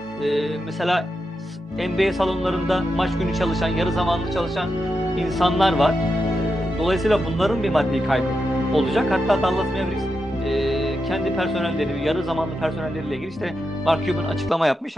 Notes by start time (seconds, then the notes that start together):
Already playing: A1 A2 C#4 E4 A4 A5
0.17 E3
0.56 C#4
0.94 A4
1.33 C#4
1.70 A1 A2 C#4 A4 C#5 E5
1.95 E2
2.08 C#4
2.43 E2 E4 A4 B4 C#5
2.68 E4
2.82 C#4 E4
2.94 E2
3.19 A1 E3 A4 A5
3.45 C#4
3.55 C#4 G4
3.69 E4
3.90 E2 C#4 F#4 A4 C#5
4.17 E4
4.25 C#4 G4 G5
4.40 E2
4.61 A1 A2 C#4 F#4 A4 C#5 F#5
4.87 C#4
4.97 E3
5.09 E4
5.32 E2 D4 E4 A4 E5 F#5
5.55 E4
5.66 C#4
5.79 E2
6.01 A1 E3 A4
6.25 C#4
6.36 C#4
6.71 E2 C#4 A4 E5
6.95 E4
7.06 C#4
7.17 E2
7.40 C2 C3 C4 G4 C5
7.64 G2
7.75 C4
7.87 C4
8.10 G2 G4
8.34 C4
8.47 C4
8.60 G2
8.83 C2 G3 A4 A5
9.09 C4
9.22 C4
9.33 G2
9.57 C4 G4
9.82 G2
9.95 C4 G4 G5
10.08 C4
10.33 C2 C3 C4 E4 G4 C5 E5
10.58 G2
10.72 G3
10.84 C4
11.08 G2 G4
11.34 C4
11.48 C4
11.59 G2
11.85 C2 G3
12.11 C4
12.24 C4
12.36 G2
12.61 C4 G4
12.86 G2
12.99 C4
13.11 C4
13.35 G1 G2 B3 D4 G4 D5
13.61 D3
13.73 D4
13.85 D4
14.08 D3 B4
14.34 D4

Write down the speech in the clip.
e, mesela NBA salonlarında maç günü çalışan, yarı zamanlı çalışan insanlar var. E, dolayısıyla bunların bir maddi kaybı olacak. Hatta Dallas Mavericks e, kendi personelleri, yarı zamanlı personelleriyle ilgili işte Mark Cuban açıklama yapmış.